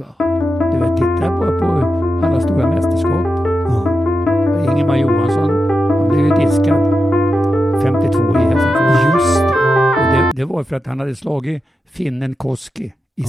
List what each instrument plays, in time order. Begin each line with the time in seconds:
0.19 bass clarinet F2, grand piano E4
0.40 grand piano D4
0.60 grand piano E4
0.81 grand piano E4
1.01 grand piano F4
1.22 grand piano G4
1.42 grand piano A4
1.62 grand piano G4
1.82 grand piano E4
2.02 grand piano F4
2.22 grand piano E4
2.43 grand piano D4
2.63 grand piano E4
2.83 grand piano E4
3.04 grand piano F4
3.25 grand piano G4
3.45 grand piano A4
3.65 grand piano G4
3.86 grand piano E4
4.06 grand piano F4
4.26 bass clarinet G2, grand piano E4
4.46 grand piano D4
4.67 grand piano E4
4.88 grand piano E4
5.08 grand piano F4
5.28 grand piano G4
5.49 grand piano A4
5.69 grand piano G4
5.90 grand piano E4
6.10 grand piano F4
6.30 grand piano E4
6.50 grand piano D4
6.71 grand piano E4
6.92 grand piano E4
7.12 grand piano F4
7.33 grand piano G4
7.53 grand piano A4
7.73 grand piano G4
7.94 grand piano E4
8.14 grand piano F4
8.34 bass clarinet F2, grand piano E4
8.54 grand piano D4, oboe B4
8.73 bass clarinet C3, grand piano E4, oboe C5
8.94 grand piano E4
9.13 bass clarinet F2, grand piano F4, oboe D5
9.35 grand piano G4
9.52 grand piano A4, oboe C5
9.56 bass clarinet C3
9.76 grand piano G4
9.93 bass clarinet F2, grand piano E4, oboe A4
10.16 grand piano F4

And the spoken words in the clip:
Va? Du vet, titta bara på alla stora mästerskap. Ja. Ingemar Johansson, han blev ju diskad 52 i Helsingfors. Just det. Och det, det var för att han hade slagit finnen Koski i Ja.